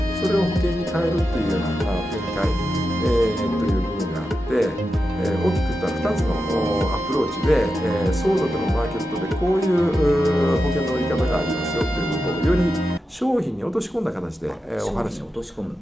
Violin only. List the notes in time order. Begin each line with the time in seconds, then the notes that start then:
Already playing: D#5
1.19 F5
1.82 G#5
2.13 C6
4.95 G5
6.19 C6
7.44 A#5
7.74 G#5
8.06 G5
9.95 D#5
11.19 F5
12.44 D#5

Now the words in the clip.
それを保険に変えるっていうような展開、うん、えー、という部分があって。え大きく言った2つのアプローチで、え相続のマーケットでこういう保険の売り方がありますよっていうことをより商品に落とし込んだ形で、えお話お